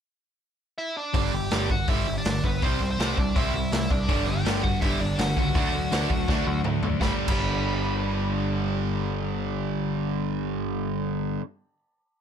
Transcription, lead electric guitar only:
0.78 0.95 E4 medium
0.78 0.97 E5 medium
0.97 1.31 D4 medium
0.97 1.34 D5 medium
1.34 1.68 G4 medium
1.34 1.68 G5 medium
1.71 1.87 F#4 medium
1.71 1.88 F#5 medium
1.89 2.14 E4 medium
1.89 2.14 E5 loud
2.17 2.42 D4 medium
2.17 2.44 D5 medium
2.45 2.61 B3 medium
2.45 2.63 B4 medium
2.62 2.88 C4 medium
2.62 2.88 C5 medium
2.90 3.16 C4 medium
2.90 3.19 C5 medium
3.18 3.35 D4 medium
3.18 3.37 D5 medium
3.37 3.71 E4 medium
3.37 3.72 E5 loud
3.72 3.89 E4 medium
3.72 3.91 E5 medium
3.90 4.24 D4 medium
3.90 4.28 D5 medium
4.27 4.61 G4 medium
4.27 4.62 G5 loud
4.63 4.80 F#4 medium
4.63 4.80 F#5 medium
4.81 4.99 E4 medium
4.81 5.01 E5 loud
5.01 5.17 D4 medium
5.01 5.19 D5 medium
5.19 5.36 F#4 medium
5.19 5.37 F#5 medium
5.37 6.61 F#4 medium
5.37 6.61 F#5 medium
7.02 7.11 B5 medium
7.29 10.68 B5 medium

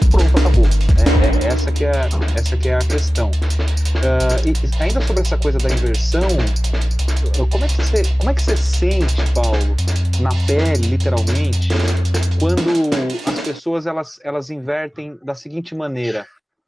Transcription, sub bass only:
0.02 0.55 C2 loud
0.54 0.88 G1 medium
0.89 1.22 D2 loud
1.24 1.39 A#1 medium
1.41 4.19 D2 medium
4.20 6.98 A#1 medium
6.99 9.77 C2 medium
9.78 12.56 F2 medium

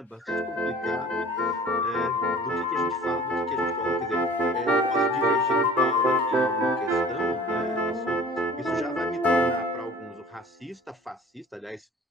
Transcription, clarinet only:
0.29 0.41 F4 soft
0.57 0.69 F4 soft
0.83 0.96 F4 soft
1.10 1.23 F4 soft
1.38 1.50 F4 soft
1.67 1.79 F4 soft
1.94 2.07 F4 soft
2.21 2.34 F4 soft
2.49 2.62 F4 soft
2.77 2.89 F4 soft
3.05 3.17 F4 soft
3.32 3.44 F4 soft
3.59 3.71 F4 soft
3.85 3.98 F4 soft
4.12 4.24 F4 medium
4.39 4.52 F4 medium
4.68 4.80 G4 medium
4.94 5.07 G4 medium
5.21 5.34 G4 medium
5.49 5.62 G4 medium
5.76 5.89 F4 medium
6.04 6.17 F4 medium
6.32 6.45 E4 medium
6.60 6.73 E4 medium
6.88 7.01 F4 medium
7.18 7.31 F4 soft
7.47 7.61 F4 medium
7.77 7.90 F4 soft
8.07 8.20 F4 soft
8.36 8.49 F4 soft
8.66 8.79 F4 soft
8.96 9.09 F4 soft
9.26 9.49 F4 medium

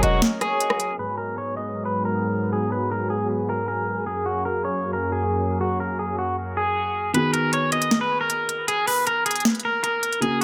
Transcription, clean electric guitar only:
0.03 0.20 F#4 medium
0.41 0.96 G#4 medium
0.99 1.16 B4 medium
1.17 1.35 A#4 medium
1.38 1.55 C#5 medium
1.57 1.84 D#5 medium
1.85 2.02 B4 medium
2.05 2.50 A#4 medium
2.53 2.70 G#4 loud
2.72 2.89 B4 medium
2.91 3.08 A#4 loud
3.10 3.27 G#4 medium
3.49 3.66 A#4 medium
3.68 4.04 A#4 medium
4.07 4.23 G#4 loud
4.26 4.43 F#4 medium
4.45 4.62 A#4 medium
4.65 4.92 C#5 medium
4.93 5.10 A#4 medium
5.12 5.58 G#4 medium
5.61 5.78 F#4 medium
5.80 5.97 A#4 medium
5.99 6.16 G#4 medium
6.19 6.35 F#4 medium
6.57 7.11 G#4 medium
7.15 7.31 B4 medium
7.33 7.50 A#4 medium
7.54 7.70 C#5 medium
7.72 7.99 D#5 medium
8.01 8.18 B4 medium
8.21 8.66 A#4 medium
8.68 8.85 G#4 loud
8.88 9.04 B4 medium
9.07 9.24 A#4 loud
9.26 9.43 G#4 medium
9.65 9.82 A#4 medium
9.84 10.20 A#4 medium
10.22 10.39 G#4 loud

